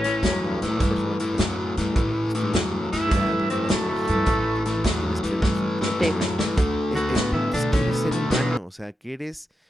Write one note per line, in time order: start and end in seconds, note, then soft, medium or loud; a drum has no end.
0.00 0.21 A1 medium
0.00 0.97 C#4 loud
0.04 0.22 A2 medium
0.04 0.22 E3 medium
0.04 snare soft
0.04 closed hi-hat medium
0.23 0.61 E2 medium
0.23 0.58 A2 medium
0.23 0.58 F#3 medium
0.23 kick medium
0.23 snare loud
0.23 closed hi-hat medium
0.62 0.80 F#2 medium
0.62 0.79 A2 medium
0.62 0.79 E3 medium
0.62 snare soft
0.62 closed hi-hat medium
0.80 1.36 G2 medium
0.80 1.16 A2 medium
0.80 1.16 E3 medium
0.80 kick loud
0.80 snare soft
0.80 closed hi-hat medium
1.20 1.37 A2 medium
1.20 1.37 E3 medium
1.20 closed hi-hat medium
1.38 1.76 F#2 medium
1.38 1.74 A2 medium
1.38 1.74 F#3 medium
1.38 snare loud
1.38 closed hi-hat medium
1.77 1.95 G2 medium
1.77 1.95 A2 medium
1.77 1.95 E3 medium
1.77 snare soft
1.77 closed hi-hat medium
1.96 2.52 A1 medium
1.96 2.31 A2 medium
1.96 2.31 E3 medium
1.96 kick loud
1.96 closed hi-hat medium
2.35 2.52 A2 medium
2.35 2.52 E3 medium
2.35 closed hi-hat medium
2.53 2.91 E2 medium
2.53 2.89 A2 medium
2.53 2.89 F#3 medium
2.53 snare loud
2.53 closed hi-hat medium
2.92 3.11 F#2 medium
2.92 3.10 A2 medium
2.92 3.10 E3 medium
2.92 3.48 E4 loud
2.92 snare soft
2.92 closed hi-hat medium
3.11 3.67 G2 medium
3.11 3.47 A2 medium
3.11 3.47 E3 medium
3.11 kick loud
3.11 snare soft
3.11 closed hi-hat medium
3.50 3.68 A2 medium
3.50 3.68 E3 medium
3.50 3.72 C4 medium
3.50 closed hi-hat medium
3.69 4.07 F#2 medium
3.69 4.05 A2 medium
3.69 4.05 F#3 medium
3.69 3.88 A3 medium
3.69 snare loud
3.69 closed hi-hat medium
3.89 5.01 A3 loud
4.07 4.26 G2 medium
4.07 4.25 A2 medium
4.07 4.25 E3 medium
4.07 closed hi-hat medium
4.26 4.83 A1 medium
4.26 4.62 A2 medium
4.26 4.62 E3 medium
4.26 kick loud
4.26 closed hi-hat medium
4.65 4.83 A2 medium
4.65 4.83 E3 medium
4.65 snare soft
4.65 closed hi-hat medium
4.84 5.22 E2 medium
4.84 5.20 A2 medium
4.84 5.20 F#3 medium
4.84 kick medium
4.84 snare loud
4.84 closed hi-hat medium
5.23 5.42 F#2 medium
5.23 5.41 A2 medium
5.23 5.41 E3 medium
5.23 closed hi-hat medium
5.42 5.98 G2 medium
5.42 5.77 A2 medium
5.42 5.78 E3 medium
5.42 kick loud
5.42 snare medium
5.81 5.98 A2 medium
5.81 5.99 E3 medium
5.81 snare medium
6.00 6.38 F#2 medium
6.00 6.35 A2 medium
6.00 6.35 F#3 medium
6.00 snare medium
6.21 snare medium
6.38 6.57 G2 medium
6.38 6.56 A2 medium
6.38 6.56 E3 medium
6.38 snare medium
6.57 7.13 D2 medium
6.57 6.93 D3 medium
6.57 6.93 A3 medium
6.57 kick loud
6.57 closed hi-hat medium
6.95 7.14 D3 medium
6.95 7.14 A3 medium
6.95 7.33 F#4 medium
6.95 closed hi-hat medium
7.15 7.52 A2 medium
7.15 7.51 D3 medium
7.15 7.51 B3 medium
7.15 snare loud
7.15 closed hi-hat medium
7.33 7.53 E4 medium
7.53 7.72 B2 medium
7.53 7.71 D3 medium
7.53 7.71 A3 medium
7.53 7.74 D4 medium
7.53 snare soft
7.53 closed hi-hat medium
7.72 8.29 B2 medium
7.72 8.08 D3 medium
7.72 8.08 A3 medium
7.72 7.92 C#4 medium
7.72 kick loud
7.72 snare soft
7.72 closed hi-hat medium
7.91 8.13 B3 medium
8.11 8.29 D3 medium
8.11 8.29 A3 medium
8.11 8.33 A3 medium
8.11 closed hi-hat medium
8.30 8.57 B2 medium
8.30 8.57 D3 medium
8.30 8.50 F#3 medium
8.30 8.57 B3 medium
8.30 snare loud
8.30 closed hi-hat medium
8.50 8.57 E3 medium